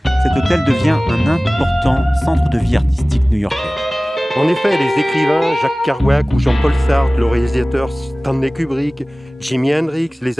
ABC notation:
X:1
M:4/4
L:1/8
Q:"Swing" 1/4=146
K:Cmix
V:1 name="Lead electric guitar"
^f e e c B c2 =f- | f4- f z3 | z2 [c_e] [ce] [ce] [Ac] [Ac] [Ac] | [GB] [GB] [GB] B2 z3 |
z8 | z8 |]
V:2 name="Clean electric guitar" clef=bass
[C,G,] [C,G,] [C,A,] [C,G,] [C,G,] [C,G,] [C,A,] [C,G,] | [F,,C,] [F,,C,] [F,,D,] [F,,C,] [F,,C,] [F,,C,] [F,,D,] [F,,C,] | [C,G,] z6 z | z6 [_D,_A,] [D,A,] |
[C,B,EA]8- | [C,B,EA]8 |]
V:3 name="Fingered electric bass" clef=bass
C,, E,, G,, B,, A,, E,, G,, A,, | F,,, A,,, C,, _E,, D,, A,,, C,, D,, | C,, z6 z | z6 _D,, =B,,, |
C,,8- | C,,8 |]